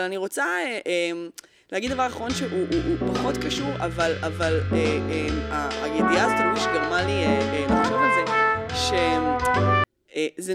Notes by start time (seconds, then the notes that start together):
1.86 E2, ride
2.29 F2, hi-hat pedal, ride
2.71 B1, ride
3.00 G3 B3 D4 F#4
3.15 cross-stick, hi-hat pedal, ride
3.43 ride
3.57 B1, ride
3.99 F#2, hi-hat pedal, ride
4.42 F#1, ride
4.71 A3 C#4 E4 F#4
4.85 cross-stick, hi-hat pedal, ride
5.13 ride
5.27 D2 A3, ride
5.71 hi-hat pedal, ride
5.99 A3 C#4 E4 F#4
6.13 A1 A4, ride
6.56 F#4, cross-stick, hi-hat pedal, ride
6.83 ride
6.98 F#1 C#4, ride
7.26 A3 C#4 E4 G#4
7.41 hi-hat pedal, ride
7.68 A3 C4 D#4 F4 A4, muted upright bass stroke, kick, ride
7.83 F1 A3 C5, ride
8.26 A4, cross-stick, hi-hat pedal, ride
8.54 F1
8.69 E1 B3, ride
8.97 ride
9.12 hi-hat pedal
9.39 B4, kick, ride
9.54 G1 G3 B3 D4 F#4 D5, ride